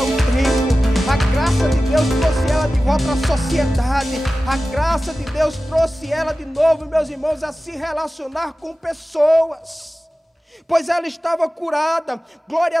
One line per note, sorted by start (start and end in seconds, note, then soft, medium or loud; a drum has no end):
0.00 10.83 G3 medium
0.00 10.83 C4 medium
0.00 2.72 A4 medium
0.00 10.87 A4 medium
0.00 10.87 E5 medium
0.00 3.37 D6 medium
0.07 snare medium
0.07 closed hi-hat soft
0.19 kick loud
0.19 snare loud
0.19 clap loud
0.19 closed hi-hat medium
0.19 shaker medium
0.33 0.40 C2 medium
0.33 closed hi-hat soft
0.45 0.61 A1 loud
0.45 0.49 C4 medium
0.45 0.58 E4 loud
0.45 0.58 G4 medium
0.45 0.58 A4 medium
0.45 0.58 C5 loud
0.45 open hi-hat loud
0.45 shaker medium
0.58 closed hi-hat soft
0.70 1.01 A1 loud
0.70 0.77 A2 medium
0.70 kick loud
0.70 closed hi-hat medium
0.70 shaker medium
0.83 0.90 A3 medium
0.83 clap soft
0.83 closed hi-hat soft
0.96 snare medium
0.96 open hi-hat loud
0.96 shaker medium
1.09 1.16 A1 medium
1.09 1.16 G2 medium
1.09 closed hi-hat soft
1.21 1.25 A2 loud
1.21 kick loud
1.21 snare loud
1.21 clap loud
1.21 closed hi-hat medium
1.21 shaker medium
1.34 1.38 A2 medium
1.34 closed hi-hat soft
1.46 1.77 A1 medium
1.46 1.61 G2 loud
1.46 open hi-hat loud
1.46 shaker medium
1.60 1.64 A2 medium
1.60 1.72 E4 medium
1.60 1.72 G4 medium
1.60 1.72 A4 medium
1.60 1.72 C5 loud
1.60 closed hi-hat soft
1.72 1.79 A3 medium
1.72 kick loud
1.72 closed hi-hat medium
1.72 shaker medium
1.84 snare soft
1.97 2.08 A2 loud
1.97 open hi-hat loud
1.97 shaker medium
2.11 2.18 A1 medium
2.11 2.17 C4 medium
2.11 2.31 E4 medium
2.11 2.31 G4 medium
2.11 2.31 A4 medium
2.11 2.31 C5 medium
2.11 closed hi-hat soft
2.11 open hi-hat medium
2.22 kick loud
2.22 snare loud
2.22 clap loud
2.22 closed hi-hat medium
2.22 shaker medium
2.36 2.44 E2 loud
2.36 2.57 E4 medium
2.36 2.57 G4 medium
2.36 2.57 A4 medium
2.36 2.57 C5 medium
2.36 closed hi-hat soft
2.48 2.64 G1 medium
2.48 2.52 A2 medium
2.48 kick medium
2.48 open hi-hat loud
2.48 shaker medium
2.61 2.71 A2 medium
2.61 closed hi-hat soft
2.73 3.04 A1 medium
2.73 2.78 A2 medium
2.73 10.86 C5 medium
2.73 kick loud
2.73 shaker medium
2.87 2.97 G3 medium
2.99 3.06 C3 medium
2.99 open hi-hat medium
2.99 shaker medium
3.12 3.20 A1 loud
3.24 3.35 A2 medium
3.24 kick loud
3.24 snare loud
3.24 clap loud
3.24 shaker medium
3.34 3.51 E3 medium
3.34 7.44 A5 medium
3.50 3.81 A1 medium
3.50 3.57 A2 medium
3.50 open hi-hat loud
3.50 shaker medium
3.63 3.73 G2 medium
3.75 kick loud
3.75 shaker medium
3.89 3.96 A1 medium
4.01 open hi-hat loud
4.01 open hi-hat medium
4.14 snare medium
4.26 kick loud
4.26 snare loud
4.26 clap loud
4.26 shaker medium
4.39 4.47 C2 medium
4.51 4.68 A1 loud
4.51 4.56 C4 medium
4.51 open hi-hat loud
4.51 shaker medium
4.65 closed hi-hat soft
4.77 5.08 A1 loud
4.77 4.84 A2 medium
4.77 kick loud
4.77 shaker medium
4.90 4.97 A3 medium
4.90 clap soft
4.90 closed hi-hat soft
5.02 open hi-hat medium
5.02 shaker medium
5.16 5.23 A1 loud
5.16 5.22 G2 medium
5.28 5.32 A2 medium
5.28 kick loud
5.28 snare medium
5.28 clap loud
5.28 shaker medium
5.41 5.45 A2 medium
5.41 closed hi-hat soft
5.53 5.84 A1 medium
5.53 5.68 G2 loud
5.53 open hi-hat medium
5.53 shaker medium
5.67 5.71 A2 medium
5.78 5.86 A3 medium
5.78 kick loud
5.78 shaker medium
5.92 snare soft
6.04 6.15 A2 loud
6.04 open hi-hat loud
6.04 shaker medium
6.17 6.25 A1 medium
6.17 6.24 C4 medium
6.17 closed hi-hat soft
6.30 kick loud
6.30 snare loud
6.30 clap loud
6.30 shaker medium
6.55 6.71 A1 medium
6.55 6.59 A2 medium
6.55 open hi-hat loud
6.55 shaker medium
6.68 6.78 A2 medium
6.80 7.11 A1 medium
6.80 6.85 A2 medium
6.80 kick loud
6.80 shaker medium
6.94 7.04 G3 medium
7.06 7.13 C3 medium
7.06 open hi-hat medium
7.06 shaker medium
7.19 7.27 A1 loud
7.31 7.42 A2 medium
7.31 kick loud
7.31 snare loud
7.31 clap loud
7.31 shaker medium
7.41 7.58 E3 medium
7.41 10.90 D6 medium
7.56 7.87 A1 medium
7.56 7.64 A2 medium
7.56 open hi-hat medium
7.56 shaker medium
7.70 7.80 G2 medium
7.82 kick loud
7.82 shaker medium
7.95 8.03 A1 medium
8.07 open hi-hat medium
8.21 snare soft
8.32 kick loud
8.32 snare loud
8.32 clap loud
8.32 shaker medium
8.46 8.54 C2 medium
8.58 8.75 A1 medium
8.58 8.63 C4 medium
8.58 open hi-hat medium
8.58 shaker medium
8.72 closed hi-hat soft
8.83 9.15 A1 medium
8.83 8.91 A2 medium
8.83 kick loud
8.83 shaker medium
8.97 9.04 A3 medium
8.97 clap soft
8.97 closed hi-hat soft
9.09 open hi-hat medium
9.09 shaker medium
9.22 9.30 A1 medium
9.22 9.29 G2 medium
9.34 9.39 A2 medium
9.34 kick loud
9.34 snare medium
9.34 clap loud
9.34 shaker medium
9.48 9.52 A2 medium
9.48 closed hi-hat soft
9.60 9.91 A1 medium
9.60 9.75 G2 loud
9.60 open hi-hat medium
9.60 shaker medium
9.73 9.77 A2 medium
9.73 kick medium
9.85 9.93 A3 medium
9.85 kick loud
9.85 snare loud
9.85 shaker medium
10.10 10.18 C3 medium
10.10 open hi-hat loud
10.10 shaker medium
10.24 10.32 A1 medium
10.24 10.31 A2 medium
10.24 open hi-hat medium
10.36 10.44 A2 medium
10.36 kick loud
10.36 snare medium
10.36 clap loud
10.36 shaker medium
10.43 snare medium
10.43 shaker medium
10.49 snare medium
10.49 shaker medium
10.55 snare medium
10.55 shaker medium
10.61 10.70 A1 medium
10.61 10.69 C3 medium
10.61 open hi-hat medium
10.61 shaker medium
10.75 10.79 A2 medium
10.75 10.83 A2 medium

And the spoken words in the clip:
ao templo. A graça de Deus trouxe ela de volta à sociedade. A graça de Deus trouxe ela de novo, meus irmãos, a se relacionar com pessoas pois ela estava curada. Glória